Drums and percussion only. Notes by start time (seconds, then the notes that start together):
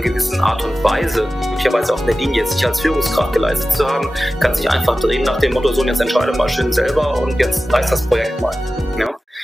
0.06 kick, shaker
0.21 cajon slap
0.34 shaker
0.48 kick, shaker
0.61 shaker
0.76 shaker
0.87 cajon slap, shaker
1.02 kick, shaker
1.14 cajon bass, cross-stick, shaker
1.30 shaker
1.43 shaker
1.56 cajon slap, shaker
1.70 shaker
1.83 cajon bass, shaker
1.98 shaker
2.11 cajon bass, shaker
2.24 kick, shaker
2.39 cajon slap
2.51 cajon bass, shaker
2.66 kick, shaker
2.79 shaker
2.94 shaker
3.06 cajon bass, cajon slap, shaker
3.20 kick, shaker
3.33 cross-stick, shaker
3.49 shaker
3.61 shaker
3.74 cajon bass, shaker
3.89 shaker
4.02 kick, cajon slap, shaker
4.16 shaker
4.31 shaker
4.43 kick, shaker
4.57 cajon slap
4.70 shaker
4.84 kick, shaker
4.98 shaker
5.12 shaker
5.25 cajon slap, shaker
5.39 kick, shaker
5.52 cajon bass, cross-stick, shaker
5.67 shaker
5.80 shaker
5.93 cajon slap, shaker
6.07 shaker
6.21 cajon bass, shaker
6.34 shaker
6.48 cajon bass, shaker
6.61 kick, shaker
6.76 cajon slap
6.88 cajon bass, shaker
7.02 kick, shaker
7.16 shaker
7.30 shaker
7.43 cajon bass, cajon slap, shaker
7.57 kick, shaker
7.70 cross-stick, shaker
7.85 shaker
7.97 kick, shaker
8.12 cajon bass, shaker
8.25 shaker
8.39 kick, cajon slap, shaker
8.52 shaker
8.67 shaker
8.79 kick, shaker
8.93 cajon slap